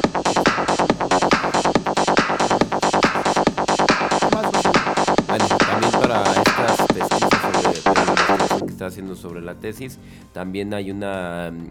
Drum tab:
RD |x-x-x-x-x-x-x-x-|x-x-x-x-x-x-x-x-|x-x-x-x-x-x-x-x-|x-x-x-x-x-x-x-x-|
HH |x-oxx-oxx-oxx-ox|x-oxx-oxx-oxx-ox|x-oxx-oxx-oxx-ox|x-oxx-oxx-oxx-ox|
CP |----x-------x---|----x-------x---|----x-------x---|----x-------x---|
BD |o---o---o---o---|o---o---o---o---|o---o---o---o---|o---o---o---o---|

RD |x-x-x-x-x-x-x-x-|----------------|
HH |x-oxx-oxx-oxx-ox|----------------|
CP |----x-----x-x---|----------------|
BD |o---o-----------|----------------|